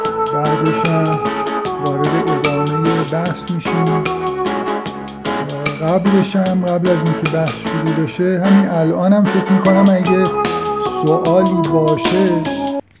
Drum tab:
HH |xxxxxxxxxxxxxxox|xxxxxxxxxxxxxxox|xxxxxxxx--------|xxxxxxxxxxxxxxox|
SD |----r-------r---|----r-------r---|----rr----------|----o-------o---|
BD |o-o-o-o-o-o-o-o-|o-o-o-o-o-o-o-o-|o-o-o-o---------|o-o-o-o-o-o-o-o-|